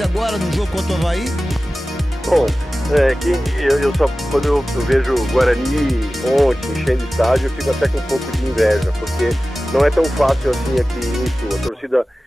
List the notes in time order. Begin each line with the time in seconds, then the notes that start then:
Already playing: D#3 F#3 A#3 F4
0.04 F#3 D#4 F4 A#4 D#5, kick, closed hi-hat, tambourine
0.17 F4 F5, closed hi-hat, tambourine
0.29 D#2 A#4 A#5, open hi-hat, tambourine
0.41 D#4 D#5, closed hi-hat, tambourine
0.53 D#2 A#4 A#5, kick, snare, closed hi-hat, tambourine
0.65 D#4 D#5, closed hi-hat, tambourine
0.77 D#2 A#3 A#4, open hi-hat, tambourine
0.90 D#3 D#4, closed hi-hat, tambourine
1.02 D#4 D#5, kick, closed hi-hat, tambourine
1.14 F4 F5, closed hi-hat, tambourine
1.26 D#2 A#4 A#5, open hi-hat, tambourine
1.38 F#3 D#4 F4 F#4 A#4 F#5, closed hi-hat, tambourine
1.51 A#4 A#5, kick, snare, closed hi-hat, tambourine
1.63 D#4 D#5, closed hi-hat, tambourine
1.75 D#2 D#5 D#6, open hi-hat, tambourine
1.87 D#5 D#6, closed hi-hat, tambourine
1.99 B2 C#3 F#3 B3 C#4 D#4 B4 D#5, kick, closed hi-hat, tambourine
2.12 F4 F5, closed hi-hat, tambourine
2.24 B1 A#4 A#5, open hi-hat, tambourine
2.36 D#4 D#5, closed hi-hat, tambourine
2.48 B1 A#4 A#5, kick, snare, closed hi-hat, tambourine
2.60 D#4 D#5, closed hi-hat, tambourine
2.72 B1 A#3 A#4, open hi-hat, tambourine
2.85 D#3 D#4, closed hi-hat, tambourine
2.97 D#4 D#5, kick, closed hi-hat, tambourine
3.09 F4 F5, closed hi-hat, tambourine
3.21 B1 A#4 A#5, open hi-hat, tambourine
3.34 F#4 F#5, closed hi-hat, tambourine
3.46 A#4 A#5, kick, snare, closed hi-hat, tambourine
3.58 D#4 D#5, closed hi-hat, tambourine
3.70 B1 F#3 C#4 D#4 C#5 D#5 D#6, open hi-hat, tambourine
3.82 D#5 D#6, closed hi-hat, tambourine
3.94 A#2 F3 G#3 A#3 C#4 D#4 F4 A#4 D#5, kick, closed hi-hat, tambourine
4.07 F4 F5, closed hi-hat, tambourine
4.19 A#1 A#4 A#5, open hi-hat, tambourine
4.31 D#4 D#5, closed hi-hat, tambourine
4.43 A#1 A#4 A#5, kick, snare, closed hi-hat, tambourine
4.56 D#4 D#5, closed hi-hat, tambourine
4.68 A#1 A#3 A#4, open hi-hat, tambourine
4.80 D#3 D#4, closed hi-hat, tambourine
4.92 D#4 D#5, kick, closed hi-hat, tambourine
5.04 F4 F5, closed hi-hat, tambourine
5.16 A#1 A#2 G#3 A#3 C#4 F4 A#4, open hi-hat, tambourine
5.29 A#2 G#3 C#4 F4 D#5 D#6, closed hi-hat, tambourine
5.41 A#4 A#5, kick, snare, closed hi-hat, tambourine
5.53 D#4 D#5, closed hi-hat, tambourine
5.65 A#1 D#4 D#5, open hi-hat, tambourine
5.78 D#4 D#5, closed hi-hat, tambourine
5.90 D#3 F#3 D#4 F4 A#4 D#5, kick, closed hi-hat, tambourine
6.02 F4 F5, closed hi-hat, tambourine
6.14 D#2 A#4 A#5, open hi-hat, tambourine
6.26 D#4 D#5, closed hi-hat, tambourine
6.38 D#2 A#4 A#5, kick, snare, closed hi-hat, tambourine
6.51 D#4 D#5, closed hi-hat, tambourine
6.63 D#2 A#3 A#4, open hi-hat, tambourine
6.75 D#3 D#4, closed hi-hat, tambourine
6.87 D#4 D#5, kick, closed hi-hat, tambourine
6.99 F4 F5, closed hi-hat, tambourine
7.12 D#2 A#4 A#5, open hi-hat, tambourine
7.24 F#4 F#5, closed hi-hat, tambourine
7.36 A#4 A#5, kick, snare, closed hi-hat, tambourine
7.48 D#4 D#5, closed hi-hat, tambourine
7.60 D#2 F#3 D#4 F4 C#5 D#5 D#6, open hi-hat, tambourine
7.73 D#5 D#6, closed hi-hat, tambourine
7.85 F#3 D#4 F4 G#4 A#4 D#5, kick, closed hi-hat, tambourine
7.97 F4 F5, closed hi-hat, tambourine
8.09 D#2 A#4 A#5, open hi-hat, tambourine
8.21 D#4 D#5, closed hi-hat, tambourine
8.34 D#2 A#4 A#5, kick, snare, closed hi-hat, tambourine
8.46 D#4 D#5, closed hi-hat, tambourine
8.58 D#2 A#3 A#4, open hi-hat, tambourine
8.70 D#3 D#4, closed hi-hat, tambourine
8.82 D#4 D#5, kick, closed hi-hat, tambourine
8.95 F4 F5, closed hi-hat, tambourine
9.07 D#2 A#4 A#5, open hi-hat, tambourine
9.19 F#3 D#4 F4 F#4 A#4 F#5, closed hi-hat, tambourine
9.31 A#4 A#5, kick, snare, closed hi-hat, tambourine
9.43 D#4 D#5, closed hi-hat, tambourine
9.55 D#2 D#5 D#6, open hi-hat, tambourine
9.68 D#5 D#6, closed hi-hat, tambourine
9.80 B2 F#3 B3 C#4 D#4 F#4 B4 D#5, kick, closed hi-hat, tambourine
9.92 F4 F5, closed hi-hat, tambourine
10.04 B1 A#4 A#5, open hi-hat, tambourine
10.17 D#4 D#5, closed hi-hat, tambourine
10.29 B1 A#4 A#5, kick, snare, closed hi-hat, tambourine
10.41 D#4 D#5, closed hi-hat, tambourine
10.53 B1 A#3 A#4, open hi-hat, tambourine
10.65 D#3 D#4, closed hi-hat, tambourine
10.77 D#4 D#5, kick, closed hi-hat, tambourine
10.90 F4 F5, closed hi-hat, tambourine
11.02 B1 A#4 A#5, open hi-hat, tambourine
11.14 F#4 F#5, closed hi-hat, tambourine
11.26 A#4 A#5, kick, snare, closed hi-hat, tambourine
11.39 D#4 D#5, closed hi-hat, tambourine
11.51 B1 F#3 C#4 D#4 C#5 D#5 D#6, open hi-hat, tambourine
11.63 D#5 D#6, closed hi-hat, tambourine